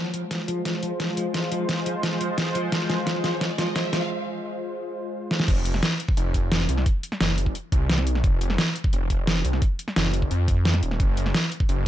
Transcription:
0.00 5.44 G#3 medium
0.00 5.44 F4 medium
0.00 5.44 C5 medium
0.00 riser medium
0.14 0.22 F3 medium
0.14 closed hi-hat medium
0.31 0.39 F3 medium
0.31 kick loud
0.31 snare soft
0.31 closed hi-hat medium
0.48 0.61 F3 loud
0.48 closed hi-hat medium
0.65 0.74 F3 medium
0.65 kick medium
0.65 snare medium
0.65 closed hi-hat medium
0.83 0.91 F3 medium
0.83 closed hi-hat medium
1.00 1.12 F3 loud
1.00 kick loud
1.00 snare medium
1.00 closed hi-hat medium
1.17 1.25 F3 medium
1.17 closed hi-hat medium
1.34 1.43 F3 medium
1.34 kick loud
1.34 snare medium
1.34 closed hi-hat medium
1.52 1.64 F3 loud
1.52 closed hi-hat medium
1.69 1.77 F3 medium
1.69 kick loud
1.69 snare medium
1.69 closed hi-hat medium
1.86 1.94 F3 medium
1.86 closed hi-hat loud
2.03 2.16 F3 loud
2.03 kick loud
2.03 snare medium
2.03 closed hi-hat medium
2.21 2.29 F3 medium
2.21 closed hi-hat medium
2.38 2.46 F3 medium
2.38 kick loud
2.38 snare medium
2.38 closed hi-hat medium
2.55 2.67 F3 loud
2.55 closed hi-hat medium
2.72 2.81 F3 medium
2.72 kick loud
2.72 snare medium
2.72 closed hi-hat medium
2.90 2.98 F3 medium
2.90 snare medium
2.90 closed hi-hat medium
3.07 3.19 F3 medium
3.07 kick medium
3.07 snare medium
3.07 closed hi-hat medium
3.24 3.32 F3 medium
3.24 snare medium
3.24 closed hi-hat medium
3.41 3.50 F3 medium
3.41 kick loud
3.41 snare medium
3.41 closed hi-hat medium
3.58 3.67 F3 medium
3.58 snare medium
3.58 closed hi-hat medium
3.76 3.88 F3 loud
3.76 kick loud
3.76 snare medium
3.76 closed hi-hat medium
3.93 4.01 F3 medium
3.93 snare medium
3.93 closed hi-hat medium
5.31 snare medium
5.40 snare medium
5.48 5.81 F1 loud
5.48 kick loud
5.48 closed hi-hat medium
5.48 crash loud
5.65 closed hi-hat loud
5.74 snare soft
5.83 snare loud
5.83 closed hi-hat medium
6.00 closed hi-hat loud
6.09 kick loud
6.17 6.67 F1 loud
6.17 closed hi-hat medium
6.34 kick medium
6.34 closed hi-hat loud
6.52 snare loud
6.52 closed hi-hat medium
6.69 6.85 C2 loud
6.69 closed hi-hat loud
6.78 snare soft
6.86 kick loud
6.86 closed hi-hat medium
7.03 closed hi-hat loud
7.12 snare medium
7.21 7.54 F#1 medium
7.21 snare loud
7.21 closed hi-hat medium
7.38 closed hi-hat medium
7.46 kick medium
7.55 closed hi-hat medium
7.72 8.23 C2 loud
7.72 kick loud
7.72 closed hi-hat loud
7.90 snare loud
7.90 closed hi-hat medium
7.98 snare medium
8.07 closed hi-hat loud
8.15 snare soft
8.24 8.57 F1 loud
8.24 kick loud
8.24 closed hi-hat medium
8.41 closed hi-hat medium
8.50 snare medium
8.58 snare loud
8.58 closed hi-hat medium
8.76 closed hi-hat medium
8.84 kick loud
8.93 9.43 F1 loud
8.93 closed hi-hat medium
9.10 kick medium
9.10 closed hi-hat medium
9.27 snare loud
9.27 closed hi-hat medium
9.45 9.61 C2 loud
9.45 closed hi-hat medium
9.53 snare soft
9.62 kick loud
9.62 closed hi-hat medium
9.79 closed hi-hat medium
9.88 snare soft
9.96 10.30 F#1 loud
9.96 snare loud
9.96 closed hi-hat medium
10.14 closed hi-hat medium
10.22 kick medium
10.31 10.81 F2 loud
10.31 closed hi-hat medium
10.48 kick loud
10.48 closed hi-hat medium
10.65 snare loud
10.65 closed hi-hat medium
10.74 snare medium
10.83 10.99 D#1 loud
10.83 closed hi-hat medium
10.91 snare soft
11.00 11.33 F#1 loud
11.00 kick loud
11.00 closed hi-hat medium
11.17 closed hi-hat medium
11.26 snare soft
11.34 snare loud
11.34 closed hi-hat medium
11.52 closed hi-hat medium
11.60 kick loud
11.69 11.87 F#1 loud
11.69 closed hi-hat medium

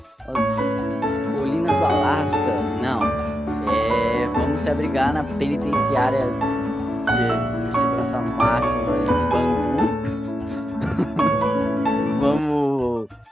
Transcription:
0.35 1.66 A2 medium
0.35 0.58 C#5 medium
0.35 0.59 C#6 medium
0.57 0.95 C#4 soft
0.57 1.01 B4 medium
0.57 1.03 B5 medium
0.82 1.18 E4 soft
1.02 1.39 C#4 soft
1.02 1.65 A4 medium
1.02 1.69 A5 medium
1.26 1.61 A3 soft
1.48 1.70 E4 soft
1.68 2.99 F#2 medium
1.68 1.90 G#4 medium
1.68 1.91 G#5 medium
1.90 2.26 D4 soft
1.90 2.12 F#4 medium
1.90 2.34 F#5 medium
2.13 2.49 F#4 soft
2.33 2.71 D4 soft
2.33 2.99 A4 medium
2.33 3.02 A5 medium
2.58 2.94 A3 soft
2.80 3.03 F#4 soft
3.01 3.68 D2 medium
3.01 3.65 D5 medium
3.01 3.69 D6 medium
3.25 3.60 A3 soft
3.47 3.67 D4 soft
3.47 3.67 F#4 soft
3.67 4.35 D2 medium
3.67 3.90 C#5 medium
3.67 3.91 C#6 medium
3.90 4.28 F#3 soft
3.90 4.34 B4 medium
3.90 4.36 B5 medium
4.14 4.35 D4 soft
4.14 4.35 F#4 soft
4.34 5.04 E2 medium
4.34 5.02 A4 medium
4.34 5.05 A5 medium
4.60 4.97 A3 soft
4.83 5.04 C#4 soft
4.83 5.04 E4 soft
5.06 5.73 E2 soft
5.29 5.66 G#3 soft
5.52 5.73 B3 soft
5.52 5.73 E4 soft
5.73 7.05 A1 medium
5.73 5.96 C#5 medium
5.73 5.97 C#6 medium
5.95 6.34 C#4 soft
5.95 6.39 B4 soft
5.95 6.42 B5 medium
6.20 6.56 E4 soft
6.41 6.79 C#4 soft
6.41 7.05 A4 soft
6.41 7.08 A5 medium
6.65 7.01 A3 soft
6.88 7.10 E4 soft
7.07 8.38 A#1 medium
7.07 7.30 F#5 medium
7.07 7.30 F#6 medium
7.29 7.67 F#4 soft
7.29 7.72 E5 medium
7.29 7.75 E6 medium
7.54 7.89 E4 soft
7.74 8.11 C#4 soft
7.74 8.37 C#5 medium
7.74 8.41 C#6 medium
7.98 8.33 F#4 medium
8.20 8.42 E4 soft
8.40 9.07 B1 medium
8.40 8.62 D5 medium
8.40 8.63 D6 loud
8.62 9.00 F#3 soft
8.62 9.06 C#5 medium
8.62 9.08 C#6 medium
8.87 9.07 B3 soft
8.87 9.07 D4 medium
9.08 9.78 E2 medium
9.08 9.30 B4 medium
9.08 9.32 B5 medium
9.31 9.70 E3 soft
9.31 9.76 G#4 medium
9.31 9.79 G#5 medium
9.56 9.77 B3 soft
9.56 9.78 D4 soft
9.78 11.17 A2 medium
9.78 10.47 A4 medium
9.78 10.50 A5 medium
10.03 10.41 C#4 soft
10.28 10.65 E4 soft
10.51 10.88 C#4 soft
10.74 11.11 A3 soft
10.98 11.21 E4 soft
11.19 12.39 A2 medium
11.19 11.41 C#5 medium
11.19 11.42 C#6 loud
11.32 11.50 E3 soft
11.41 11.61 A3 soft
11.41 11.84 B4 medium
11.41 11.86 B5 medium
11.55 11.72 C#4 soft
11.65 11.83 E4 soft
11.77 11.94 C#4 soft
11.85 12.05 A3 soft
11.85 12.39 A4 medium
11.85 12.39 A5 medium
11.99 12.16 E3 soft
12.10 12.28 A3 soft
12.21 12.38 C#4 soft
12.32 12.39 E4 soft

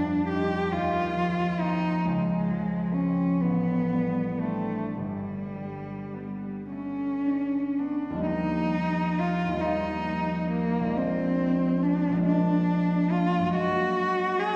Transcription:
0.00 0.76 F2 soft
0.00 2.09 G3 soft
0.00 0.28 D4 medium
0.28 1.59 C4 soft
0.28 2.09 D#4 soft
0.28 0.73 G4 medium
0.72 2.09 D#2 soft
0.72 1.61 F4 medium
1.16 2.49 F3 soft
1.60 2.96 C4 soft
1.60 2.96 C#4 soft
1.60 2.07 D#4 medium
2.05 3.46 C#2 soft
2.05 2.95 G#3 medium
2.50 3.46 F3 soft
2.94 4.42 C4 soft
2.94 3.43 C#4 soft
2.94 3.47 C#4 soft
3.42 5.01 A1 soft
3.42 4.42 B3 medium
3.93 5.54 G3 soft
4.40 4.95 A3 soft
4.40 5.01 C4 soft
4.40 7.25 D4 soft
4.94 8.32 G1 soft
4.94 6.70 G3 soft
5.56 8.16 G3 soft
6.13 7.78 B3 soft
6.71 8.32 A3 soft
6.71 7.80 C#4 soft
7.26 8.32 D4 soft
7.78 8.32 B3 soft
7.78 8.26 D4 soft
8.10 9.46 D#2 soft
8.10 9.50 F3 soft
8.17 9.53 G3 soft
8.21 9.57 A#3 soft
8.21 9.60 D#4 soft
8.26 9.21 D#4 medium
9.19 9.63 F4 medium
9.47 10.92 D#2 soft
9.47 10.83 F3 soft
9.54 13.44 G3 soft
9.58 10.90 A#3 soft
9.58 10.99 D#4 soft
9.58 10.51 D#4 medium
10.52 10.99 A#3 medium
10.80 12.08 A#1 soft
10.84 12.12 F3 soft
10.84 12.15 G#3 soft
10.91 12.18 A#3 soft
10.91 12.22 D4 soft
10.97 11.84 C4 medium
11.83 12.25 D4 medium
12.09 13.51 A#1 soft
12.09 13.52 F3 soft
12.16 13.45 G#3 soft
12.16 13.48 A#3 soft
12.23 13.58 D4 soft
12.23 13.13 D4 medium
13.12 13.54 F4 medium
13.39 14.55 F#2 soft
13.39 14.55 F#3 soft
13.46 14.55 G#3 soft
13.46 14.55 A#3 soft
13.53 14.55 C#4 soft
13.53 14.41 F#4 medium
14.39 14.55 G#4 medium

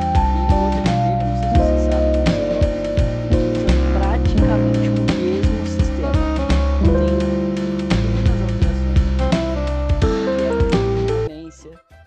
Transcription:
0.00 0.10 E2 medium
0.00 0.44 G3 medium
0.00 0.45 D4 medium
0.00 0.47 F4 medium
0.00 0.51 C5 medium
0.00 0.17 G5 loud
0.00 ride soft
0.15 0.82 C2 medium
0.15 0.81 A5 loud
0.15 kick medium
0.15 ride medium
0.48 1.54 G3 soft
0.48 1.55 D4 soft
0.48 1.55 F4 soft
0.48 kick loud
0.48 ride medium
0.52 1.56 D5 medium
0.72 snare soft
0.72 ride soft
0.84 1.51 B1 medium
0.84 1.59 F5 medium
0.84 snare loud
0.84 hi-hat pedal medium
0.84 ride medium
1.20 ride soft
1.43 ride soft
1.52 2.22 C2 loud
1.52 3.26 A#3 medium
1.52 3.27 D#4 medium
1.52 kick loud
1.52 ride medium
1.56 3.29 F4 medium
1.56 3.30 C5 medium
1.56 2.24 D#5 medium
1.92 ride medium
2.14 ride soft
2.26 2.93 G1 medium
2.26 snare loud
2.26 hi-hat pedal medium
2.26 ride medium
2.30 3.30 D5 medium
2.51 snare soft
2.61 kick medium
2.61 ride medium
2.85 ride soft
2.97 3.64 A#1 medium
2.97 kick medium
2.97 ride medium
3.30 4.37 A#3 medium
3.30 4.37 D#4 soft
3.30 4.38 F4 medium
3.30 4.39 C5 medium
3.30 kick medium
3.30 ride medium
3.55 snare soft
3.55 ride soft
3.67 4.34 C2 loud
3.67 snare medium
3.67 hi-hat pedal medium
3.67 ride medium
4.03 ride soft
4.25 kick medium
4.25 ride soft
4.35 5.05 A#1 loud
4.35 6.79 G#3 medium
4.35 6.81 C#4 medium
4.35 kick loud
4.35 ride medium
4.40 6.82 D#4 medium
4.40 6.83 C5 medium
4.74 ride medium
4.96 ride soft
5.08 5.75 F2 medium
5.08 snare loud
5.08 hi-hat pedal medium
5.08 ride medium
5.33 snare soft
5.43 kick medium
5.43 ride medium
5.66 ride soft
5.79 6.46 C#2 medium
5.79 kick medium
5.79 ride medium
6.03 6.16 C#4 medium
6.14 6.36 D#4 medium
6.14 kick medium
6.14 ride medium
6.36 6.83 C#4 medium
6.36 snare soft
6.36 ride soft
6.49 6.83 C#2 medium
6.49 snare medium
6.49 hi-hat pedal medium
6.49 ride medium
6.81 7.87 D2 loud
6.81 9.61 G3 medium
6.81 9.62 E4 medium
6.81 kick loud
6.85 9.64 F4 medium
6.85 6.95 B4 medium
6.85 ride medium
6.95 9.68 C5 medium
7.08 ride soft
7.20 ride medium
7.57 ride medium
7.79 ride soft
7.90 8.58 A1 loud
7.90 snare loud
7.90 hi-hat pedal medium
7.90 ride medium
8.15 snare soft
8.26 kick medium
8.26 ride medium
8.49 ride soft
8.62 9.29 C2 medium
8.62 kick medium
8.62 ride medium
8.96 kick loud
8.96 ride medium
9.19 9.31 C4 medium
9.19 snare soft
9.19 ride soft
9.32 9.99 C2 medium
9.32 9.54 E4 medium
9.32 snare loud
9.32 hi-hat pedal medium
9.32 ride medium
9.56 10.01 D4 medium
9.67 ride soft
9.89 kick medium
9.89 ride soft
10.02 10.69 D2 medium
10.02 11.04 G3 soft
10.02 11.04 C4 soft
10.02 11.05 E4 medium
10.02 10.25 A4 medium
10.02 kick loud
10.02 crash medium
10.02 ride medium
10.27 10.48 C5 medium
10.39 ride medium
10.50 10.74 A#4 medium
10.60 kick medium
10.60 ride soft
10.72 11.28 A1 medium
10.72 11.10 G4 medium
10.72 snare loud
10.72 hi-hat pedal medium
10.72 ride medium
10.97 snare soft
11.08 11.28 A4 medium
11.08 ride medium

